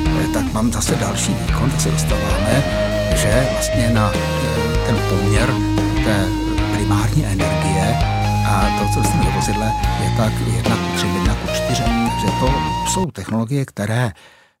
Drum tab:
CC |----------------|x---------------|----------------|x---------------|
HH |o-o-o-o-o-o-o-o-|--o-o-o-o-o-o-o-|o-o-o-o-o-o-o-o-|--o-o-o-o-o-o-o-|
SD |----o-------o---|--o-o-------o---|--o-o-------o---|--o-o-------o---|
BD |o------o--oo---o|o------o--o--o--|o------o--o--o--|o------o--o--o--|